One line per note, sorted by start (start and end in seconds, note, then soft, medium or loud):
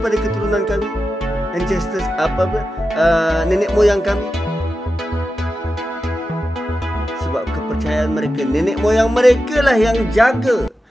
0.00 0.12 A3 medium
0.00 0.12 C#4 medium
0.00 0.12 E4 medium
0.00 0.12 A4 medium
0.00 0.91 A4 loud
0.16 0.28 A1 loud
0.16 0.70 A3 medium
0.16 0.70 C#4 medium
0.16 0.70 E4 medium
0.16 0.70 A4 loud
0.30 0.41 A2 loud
0.43 0.54 A1 loud
0.69 0.80 A1 loud
0.82 1.14 A3 medium
0.82 1.14 C#4 medium
0.82 1.14 E4 medium
0.82 1.14 A4 medium
0.95 1.06 A1 loud
0.95 1.69 C#5 loud
1.21 1.32 F#1 loud
1.21 1.53 A3 medium
1.21 1.53 C#4 medium
1.21 1.53 F#4 medium
1.21 1.53 A4 medium
1.34 1.45 F#1 loud
1.60 1.71 F#1 loud
1.60 1.92 A3 medium
1.60 1.92 C#4 medium
1.60 1.92 F#4 medium
1.60 1.92 A4 loud
1.73 1.84 F#1 loud
1.99 2.10 F#1 loud
1.99 2.20 A3 medium
1.99 2.20 C#4 medium
1.99 2.20 F#4 medium
1.99 2.20 B4 medium
1.99 2.48 F#5 loud
2.25 2.36 F#1 loud
2.25 2.79 A3 medium
2.25 2.79 C#4 medium
2.25 2.79 F#4 medium
2.25 2.79 A4 medium
2.38 2.49 F#2 loud
2.51 2.62 F#1 loud
2.77 2.88 F#1 loud
2.77 3.31 E5 loud
2.90 3.23 A3 medium
2.90 3.23 C#4 medium
2.90 3.23 F#4 medium
2.90 3.23 A4 medium
3.04 3.15 F#1 loud
3.29 3.41 B1 loud
3.29 3.62 B3 medium
3.29 3.62 D4 medium
3.29 3.62 F#4 medium
3.29 3.62 B4 medium
3.29 4.34 D5 loud
3.43 3.54 B1 loud
3.68 3.80 B1 loud
3.68 4.01 B3 medium
3.68 4.01 D4 medium
3.68 4.01 F#4 medium
3.68 4.01 B4 medium
3.82 3.93 B1 loud
4.08 4.19 B1 loud
4.08 4.29 B3 medium
4.08 4.29 D4 medium
4.08 4.29 F#4 medium
4.08 4.29 B4 loud
4.34 4.45 E2 loud
4.34 4.87 B3 medium
4.34 4.87 E4 medium
4.34 4.87 G#4 medium
4.34 4.87 B4 loud
4.47 4.58 E3 medium
4.60 4.71 E2 loud
4.86 4.97 E2 loud
4.99 5.31 B3 medium
4.99 5.31 E4 medium
4.99 5.31 G#4 medium
4.99 5.31 B4 loud
5.12 5.23 E2 loud
5.38 5.49 E2 loud
5.38 5.70 B3 medium
5.38 5.70 E4 medium
5.38 5.70 G#4 medium
5.38 5.70 B4 loud
5.64 5.75 E2 loud
5.77 5.99 B3 medium
5.77 5.99 E4 medium
5.77 5.99 G#4 medium
5.77 5.99 B4 loud
6.03 6.15 E2 medium
6.03 6.46 B3 medium
6.03 6.46 E4 medium
6.03 6.46 G#4 medium
6.03 6.46 B4 loud
6.30 6.41 E3 loud
6.43 6.54 E2 loud
6.56 6.77 B3 medium
6.56 6.77 E4 medium
6.56 6.77 G#4 medium
6.56 6.77 B4 loud
6.69 6.80 E2 loud
6.82 6.93 E2 medium
6.82 7.03 B3 medium
6.82 7.03 E4 medium
6.82 7.03 G#4 medium
6.82 7.03 B4 loud
6.95 7.06 D2 loud
7.08 7.40 B3 medium
7.08 7.40 E4 medium
7.08 7.40 G#4 medium
7.08 7.40 B4 loud
7.21 7.32 E2 medium
7.47 7.58 D2 loud
7.47 7.79 A3 medium
7.47 8.27 A3 loud
7.47 7.79 D4 medium
7.47 7.79 F#4 medium
7.47 7.79 A4 medium
7.73 7.84 D2 loud
7.86 7.97 D2 medium
7.86 8.29 A3 medium
7.86 8.29 D4 medium
7.86 8.29 F#4 medium
7.86 8.29 A4 medium
7.99 8.10 D2 loud
8.25 8.36 D3 loud
8.25 8.50 C#4 loud
8.38 8.70 A3 medium
8.38 8.70 D4 medium
8.38 8.70 F#4 medium
8.38 8.70 A4 medium
8.51 8.62 D2 loud
8.51 9.31 D4 loud
8.77 8.88 D2 loud
8.77 9.09 A3 medium
8.77 9.09 D4 medium
8.77 9.09 F#4 medium
8.77 9.09 A4 medium
8.90 9.02 D2 loud
9.03 9.15 B1 medium
9.16 9.49 A3 medium
9.16 9.48 D4 medium
9.16 9.49 F#4 medium
9.16 9.48 A4 medium
9.29 9.41 C#2 medium
9.29 10.08 B3 medium
9.55 9.67 A1 loud
9.55 9.88 A3 medium
9.55 9.88 C#4 medium
9.55 9.88 E4 medium
9.55 9.88 A4 medium
9.82 9.93 A1 loud
9.94 10.06 A1 medium
9.94 10.37 A3 medium
9.94 10.37 C#4 medium
9.94 10.37 E4 medium
9.94 10.37 A4 loud
10.08 10.19 A1 loud
10.34 10.45 A2 loud
10.34 10.61 B3 loud
10.47 10.68 A3 medium
10.47 10.68 C#4 medium
10.47 10.68 E4 medium
10.47 10.68 A4 medium
10.60 10.68 A1 loud
10.60 10.68 A3 loud